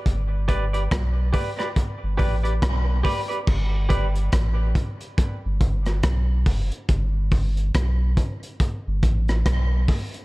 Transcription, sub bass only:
X:1
M:4/4
L:1/16
Q:"Swing 16ths" 1/4=70
K:G
V:1 name="Sub bass" clef=bass
G,,,4 B,,,2 z3 G,,, A,,,2 B,,,2 z2 | G,,,4 A,,,2 z3 G,,, G,,,2 B,,,2 F,,, z | G,,,4 B,,,2 z3 G,,, A,,,2 B,,,2 z2 |]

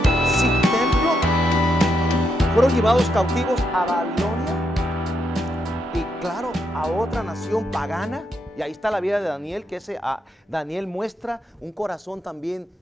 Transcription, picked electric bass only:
X:1
M:4/4
L:1/16
Q:1/4=102
K:Em
V:1 name="Picked electric bass" clef=bass
E,,,2 B,,,2 z4 E,,8 | E,,8 z4 E,,2 E,,2 | E,,8 z4 E,,2 E,,2 | G,,8 z4 G,,2 G,,2 |
G,,8 z4 G,, D,, E,, F,, |]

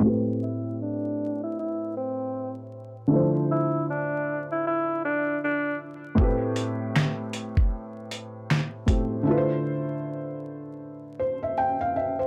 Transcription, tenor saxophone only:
X:1
M:4/4
L:1/16
Q:"Swing 16ths" 1/4=78
K:Am
V:1 name="Tenor saxophone"
z2 E2 D3 E E2 C3 z3 | z2 E2 D3 E E2 D2 D2 z2 | z16 | z16 |]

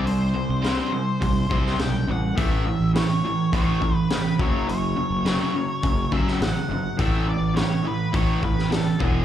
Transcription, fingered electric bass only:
X:1
M:4/4
L:1/16
Q:1/4=104
K:F#phr
V:1 name="Fingered electric bass" clef=bass
=C,,3 C,,2 z3 C,,2 C,,2 B,,,2 A,,,2 | A,,,3 A,,,2 z3 A,,,2 z4 F,,,2- | F,,,3 F,,,2 z3 F,,,2 z2 A,,, z G,,, z | A,,,3 A,,,2 z3 A,,,2 z4 E,,,2 |]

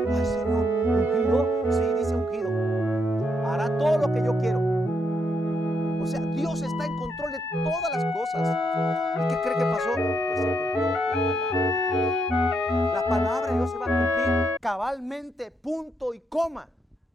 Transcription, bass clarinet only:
X:1
M:3/4
L:1/8
Q:1/4=76
K:E
V:1 name="Bass clarinet" clef=bass
E,, E,, E,, E,, E,, E,, | A,,2 C,2 B,,2 | E,4- E, z | E, E, E, E, E, E, |
F,, F,, F,, F,, F,, F,, | E,, E,, E,, E,, E,, E,, |]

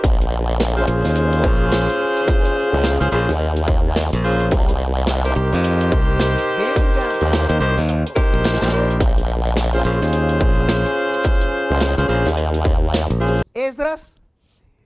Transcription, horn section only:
X:1
M:4/4
L:1/16
Q:"Swing 16ths" 1/4=107
K:Bbdor
V:1 name="Horn section"
z4 z [DFAc] [DFAc]8- [DFAc]2- | [DFAc]4- [DFAc] [DFAc] [DFAc] z6 z [DFAc]2 | z4 z [EGBc] [EGBc]8- [EGBc]2- | [EGBc]4- [EGBc] [EGBc] [EGBc] z3 [EGBc]4 [EGBc]2 |
z4 z [DFAc] [DFAc]8- [DFAc]2- | [DFAc]4- [DFAc] [DFAc] [DFAc] z6 z [DFAc]2 |]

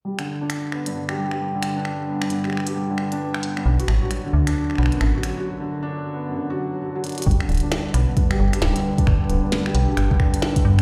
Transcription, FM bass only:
X:1
M:4/4
L:1/8
Q:"Swing 16ths" 1/4=133
K:G
V:1 name="FM bass" clef=bass
z8 | z8 | B,,, A,,, z D,, z B,,, A,,, z | z8 |
G,,, D,,, z B,,, z G,,, D,,, z | G,,, D,,, z B,,, G,,, z2 G,, |]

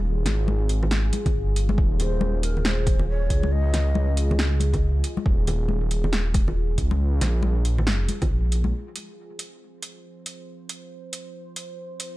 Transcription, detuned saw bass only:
X:1
M:4/4
L:1/8
Q:"Swing 16ths" 1/4=138
K:Fm
V:1 name="Detuned saw bass" clef=bass
E,,, A,,,4 z G,,,2 | E,,,4 E,,,3 D,,- | D,, D,,6 z | E,,,4 E,,,3 D,,- |
D,, B,,,4 z B,,,2 | z8 | z8 |]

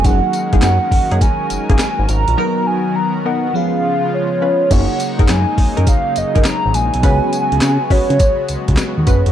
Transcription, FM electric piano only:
X:1
M:4/4
L:1/8
Q:"Swing 16ths" 1/4=103
K:F#
V:1 name="FM electric piano"
[F,A,DG]8 | [F,B,DA]4 [E,B,CG]4 | [A,DFGc]8 | [B,CFGc]8 |]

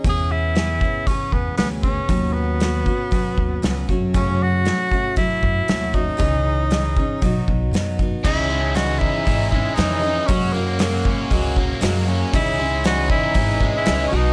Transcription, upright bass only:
X:1
M:4/4
L:1/8
Q:1/4=117
K:C#m
V:1 name="Upright bass" clef=bass
E,,4 z E,, =D,,2 | D,,4 z D,, C,, F,,- | F,,3 z2 F,, D,,2 | C,,4 B,,, B,,, F,,2 |
C,,4 G,,,2 =F,,2 | F,,4 C,,2 F,,2 | C,,4 G,,,2 C,, B,,, |]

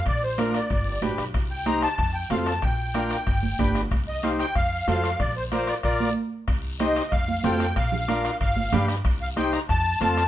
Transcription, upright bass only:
X:1
M:4/4
L:1/8
Q:1/4=187
K:Bb
V:1 name="Upright bass" clef=bass
B,,,4 G,,,2 A,,, =B,,, | C,,4 F,,2 F,,2 | B,,,4 G,,,2 G,,,2 | C,,4 F,,2 F,,2 |
B,,,4 B,,,2 z2 | C,,4 F,,2 F,,2 | B,,,4 G,,,2 G,,2 | C,,4 F,,2 F,,2 |]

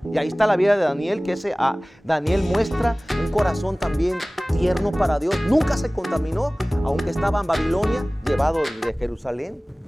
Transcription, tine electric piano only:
X:1
M:4/4
L:1/16
Q:"Swing 16ths" 1/4=108
K:E
V:1 name="Tine electric piano"
[E,B,DG]3 [E,B,DG] z2 [E,B,DG] z [F,CEA] z2 [F,CEA] z4 | [E,B,DG]3 [E,B,DG] z2 [E,B,DG] z [F,^B,DG] z2 [F,B,DG] z4 | [E,B,DG]3 [E,B,DG] z2 [E,B,DG] z [F,CEA] z2 [F,CEA] z4 | [E,B,DG]3 [E,B,DG] z2 [E,B,DG] z [F,^B,DG] z2 [F,B,DG] z4 |]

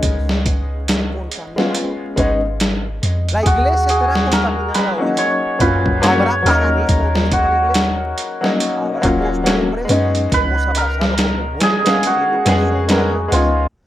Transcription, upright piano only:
X:1
M:4/4
L:1/16
Q:"Swing 16ths" 1/4=70
K:Ebm
V:1 name="Upright piano"
[A,CDE]6- [A,CDE] [A,CDF]3 [A,CDE] z4 z | z6 z [G,B,DE]3 [B,,G,DF]2 [G,B,DG] z [G,B,DE]2- | [G,B,DE]6- [G,B,DE] [G,B,DE]3 [G,B,DF]2 [G,B,DG] z [A,CDE]2- | [A,CDE]6- [A,CDE] [A,CDf]3 [A,CDA]2 [A,CDB] z [A,CDE]2 |]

